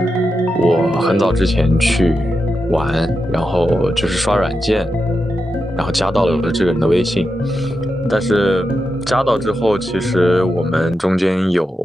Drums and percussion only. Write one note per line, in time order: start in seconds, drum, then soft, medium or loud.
0.15 kendang slap soft
0.31 kendang slap soft
0.62 kendang slap soft
0.62 kendang low medium
0.79 kendang slap soft
0.94 kendang high medium
0.94 kendang low medium
1.09 kendang slap soft
1.24 kendang low soft
1.71 kendang slap soft
1.86 kendang low soft
2.01 kendang slap soft
2.17 kendang high soft
2.32 kendang slap soft
2.62 kendang slap soft
2.78 kendang high soft
2.78 kendang low soft
2.93 kendang slap soft
3.08 kendang low medium
3.24 kendang slap soft
3.38 kendang high soft
3.54 kendang slap soft
3.69 kendang high soft
3.69 kendang low medium
4.15 kendang slap soft
4.31 kendang high soft
4.31 kendang low soft
4.46 kendang slap soft
4.76 kendang slap soft
5.07 kendang slap soft
5.22 kendang low soft
5.38 kendang slap soft
5.54 kendang low soft
5.68 kendang slap soft
5.99 kendang slap soft
6.14 kendang low soft
6.76 kendang low soft
6.92 kendang slap soft
7.08 kendang high soft
7.23 kendang slap soft
7.55 kendang slap soft
7.70 kendang high soft
7.70 kendang low soft
7.87 kendang slap soft
8.03 kendang low soft
8.19 kendang slap soft
8.36 kendang high soft
8.53 kendang slap soft
8.70 kendang high soft
8.70 kendang low soft
8.86 kendang slap soft
9.20 kendang slap soft
9.37 kendang high soft
9.37 kendang low soft
9.54 kendang slap soft
9.88 kendang slap soft
10.22 kendang slap soft
10.39 kendang low soft
10.57 kendang slap soft
10.74 kendang low soft